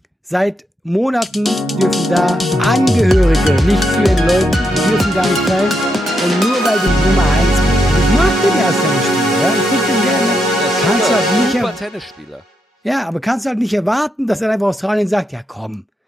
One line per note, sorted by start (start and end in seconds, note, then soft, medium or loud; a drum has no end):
1.22 2.16 C#3 medium
1.22 2.16 G#3 medium
1.22 3.09 A#3 medium
1.22 3.09 F#4 medium
1.22 3.09 A#4 medium
1.22 closed hi-hat medium
1.34 closed hi-hat soft
1.45 1.60 G#3 medium
1.45 1.60 A#3 medium
1.45 1.60 C#4 medium
1.45 1.60 F#4 medium
1.45 open hi-hat loud
1.58 closed hi-hat soft
1.69 closed hi-hat medium
1.80 2.13 G#3 medium
1.80 2.14 A#3 medium
1.80 2.14 C#4 medium
1.80 2.14 F#4 medium
1.80 closed hi-hat soft
1.93 open hi-hat loud
2.05 closed hi-hat soft
2.16 3.10 D#3 medium
2.16 2.31 F#3 loud
2.16 3.10 F#3 medium
2.16 2.31 A#3 medium
2.16 2.31 D#4 medium
2.16 2.31 F#4 loud
2.16 closed hi-hat medium
2.16 high tom medium
2.16 swell medium
2.28 closed hi-hat soft
2.28 high tom medium
2.40 open hi-hat loud
2.40 high tom medium
2.51 2.84 F#3 medium
2.51 2.84 A#3 medium
2.51 2.85 D#4 medium
2.51 2.85 F#4 medium
2.51 closed hi-hat soft
2.51 mid tom medium
2.64 closed hi-hat medium
2.64 mid tom medium
2.76 closed hi-hat soft
2.87 2.96 F#3 medium
2.87 2.96 A#3 medium
2.87 2.96 D#4 medium
2.87 2.97 F#4 medium
2.87 mid tom loud
2.87 open hi-hat loud
2.99 closed hi-hat soft
2.99 mid tom medium
3.11 3.44 F#1 medium
3.11 4.05 C#3 medium
3.11 4.04 F#3 medium
3.11 4.05 G#3 medium
3.11 4.05 A#3 medium
3.11 3.44 F#4 medium
3.11 4.98 F#4 medium
3.11 3.44 G#4 medium
3.11 3.44 A#4 medium
3.11 3.44 C#5 medium
3.11 3.44 F#5 loud
3.11 3.44 F#6 loud
3.11 kick loud
3.11 snare soft
3.11 closed hi-hat medium
3.11 riser medium
3.23 closed hi-hat soft
3.34 3.49 G#3 medium
3.34 3.49 A#3 medium
3.34 3.49 C#4 medium
3.34 3.49 F#4 medium
3.34 open hi-hat loud
3.46 3.80 F#2 medium
3.46 3.79 F#4 medium
3.46 3.79 G#4 medium
3.46 3.79 A#4 medium
3.46 3.79 C#5 medium
3.46 3.79 F#5 medium
3.46 3.79 F#6 medium
3.46 closed hi-hat soft
3.58 kick loud
3.58 snare medium
3.58 closed hi-hat medium
3.69 4.02 G#3 medium
3.69 4.03 A#3 medium
3.69 4.03 C#4 medium
3.69 4.03 F#4 medium
3.69 closed hi-hat soft
3.82 4.15 F#2 medium
3.82 3.99 F#4 medium
3.82 3.99 G#4 medium
3.82 3.99 A#4 medium
3.82 3.99 C#5 medium
3.82 3.99 F#5 loud
3.82 3.99 F#6 loud
3.82 open hi-hat loud
3.94 closed hi-hat soft
4.05 4.99 A#2 medium
4.05 4.99 D#3 medium
4.05 4.20 F#3 medium
4.05 4.99 F#3 medium
4.05 4.20 A#3 medium
4.05 4.99 D#4 medium
4.05 4.20 D#4 medium
4.05 4.20 F#4 loud
4.05 kick loud
4.05 snare medium
4.05 closed hi-hat medium
4.17 4.50 D#1 medium
4.17 4.35 D#4 medium
4.17 4.35 F#4 medium
4.17 4.35 A#4 medium
4.17 4.35 D#5 medium
4.17 4.35 G#5 medium
4.17 4.35 G#6 medium
4.17 closed hi-hat soft
4.29 open hi-hat loud
4.41 4.73 F#3 medium
4.41 4.74 A#3 medium
4.41 4.74 D#4 medium
4.41 4.74 F#4 medium
4.41 closed hi-hat soft
4.53 4.98 D#1 loud
4.53 4.97 D#4 loud
4.53 4.97 F#4 medium
4.53 4.97 A#4 medium
4.53 4.97 D#5 medium
4.53 4.97 F#5 loud
4.53 4.97 F#6 loud
4.53 kick loud
4.53 snare medium
4.53 closed hi-hat medium
4.65 closed hi-hat soft
4.76 4.85 F#3 medium
4.76 4.85 A#3 medium
4.76 4.85 D#4 medium
4.76 4.86 F#4 medium
4.76 open hi-hat loud
4.88 closed hi-hat soft
5.00 5.33 C#2 loud
5.00 6.64 G#2 medium
5.00 5.94 C#3 medium
5.00 5.94 F3 medium
5.00 5.94 C#4 medium
5.00 5.33 C#4 medium
5.00 5.33 F4 medium
5.00 5.94 F4 medium
5.00 5.33 G#4 medium
5.00 5.33 C#5 medium
5.00 5.33 F5 loud
5.00 5.33 F6 loud
5.00 kick loud
5.00 snare medium
5.00 closed hi-hat medium
5.12 closed hi-hat soft
5.23 5.38 C#3 medium
5.23 5.38 G#3 medium
5.23 5.38 C#4 medium
5.23 5.38 F4 medium
5.23 5.38 G#4 medium
5.23 snare medium
5.23 open hi-hat loud
5.35 5.68 C#2 loud
5.35 5.68 C#4 medium
5.35 5.68 F4 medium
5.35 5.68 G#4 medium
5.35 5.68 C#5 medium
5.35 5.68 F5 medium
5.35 5.68 F6 medium
5.35 closed hi-hat soft
5.47 kick loud
5.47 snare medium
5.47 closed hi-hat medium
5.58 5.91 C#3 medium
5.58 5.92 G#3 medium
5.58 5.92 C#4 medium
5.58 5.92 F4 medium
5.58 5.92 G#4 medium
5.58 closed hi-hat soft
5.71 6.04 C#2 loud
5.71 5.88 C#4 loud
5.71 5.88 F4 medium
5.71 5.88 G#4 medium
5.71 5.88 C#5 medium
5.71 5.88 F5 loud
5.71 5.88 F6 loud
5.71 snare medium
5.71 open hi-hat loud
5.83 closed hi-hat soft
5.94 6.08 G#2 loud
5.94 6.65 B2 medium
5.94 6.65 D#3 medium
5.94 6.09 G#3 medium
5.94 6.65 B3 medium
5.94 6.09 B3 medium
5.94 6.65 D#4 medium
5.94 6.09 D#4 medium
5.94 6.09 G#4 loud
5.94 kick loud
5.94 snare medium
5.94 closed hi-hat medium
6.06 6.39 G#1 loud
6.06 6.24 B3 medium
6.06 6.24 D#4 medium
6.06 6.24 G#4 medium
6.06 6.24 B4 medium
6.06 6.24 F5 medium
6.06 6.24 F6 medium
6.06 snare medium
6.06 closed hi-hat soft
6.18 snare loud
6.18 open hi-hat loud
6.29 6.62 G#2 medium
6.29 6.62 G#3 medium
6.29 6.63 B3 medium
6.29 6.63 D#4 medium
6.29 6.63 G#4 medium
6.29 snare medium
6.29 closed hi-hat soft
6.42 6.65 G#1 loud
6.42 6.65 B3 loud
6.42 6.65 D#4 medium
6.42 6.64 G#4 medium
6.42 6.65 B4 medium
6.42 6.65 D#5 loud
6.42 6.65 D#6 loud
6.42 kick loud
6.42 snare loud
6.42 closed hi-hat medium
6.54 snare loud
6.54 closed hi-hat soft
6.64 8.27 F#1 loud
6.64 11.43 A#2 medium
6.64 11.43 F#3 medium
6.64 11.58 G#3 medium
6.64 11.43 G#3 medium
6.64 11.59 A#3 medium
6.64 11.43 C#4 medium
6.64 11.60 C#4 medium
6.64 11.43 F#4 medium
6.64 11.61 F#4 loud
6.64 11.43 G#4 medium
6.64 11.43 A#4 medium
6.64 11.43 C#5 medium
6.64 11.43 F#5 loud
6.64 11.60 F#6 loud
6.64 kick loud
6.64 crash medium
6.64 impact medium